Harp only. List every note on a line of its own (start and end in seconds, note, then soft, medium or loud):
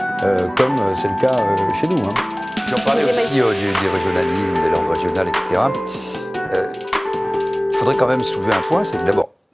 0.00 0.24 F#5 medium
0.00 0.35 A5 medium
0.00 0.48 B5 medium
0.18 0.88 G5 medium
0.48 1.57 B5 medium
0.69 1.37 A5 medium
0.89 0.98 G5 medium
0.98 2.37 G5 loud
1.38 2.07 A5 loud
1.58 1.77 B5 medium
1.78 3.13 B5 medium
2.08 3.53 A5 medium
2.37 2.63 G5 medium
2.57 3.03 F#5 medium
2.77 4.49 E5 medium
2.97 3.23 G4 loud
3.17 3.42 F#4 medium
3.36 4.06 G4 medium
3.67 4.75 B4 medium
3.86 4.55 A4 medium
4.06 4.15 G4 medium
4.16 6.14 G4 medium
4.55 5.25 A4 loud
4.75 4.95 B4 medium
4.95 5.45 B4 medium
5.26 7.04 A4 medium
5.45 5.71 B4 medium
5.65 5.81 C5 medium
5.75 6.84 B4 medium
6.14 6.40 G4 loud
6.34 6.60 F#4 medium
6.54 7.24 G4 medium
6.84 7.93 B4 medium
7.05 7.73 A4 medium
7.24 7.33 G4 medium
7.34 8.72 G4 loud
7.74 8.43 A4 loud
7.93 8.13 B4 medium
8.13 9.22 B4 medium
8.43 9.22 A4 medium
8.73 8.99 G4 medium
8.93 9.22 F#4 medium
9.12 9.22 E4 medium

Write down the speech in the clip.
euh, comme euh, c'est le cas chez nous. Hein. Puis on parlait aussi du, des régionalismes, des langues régionales, etc. il faudrait quand même soulever un point, c'est que d'abord,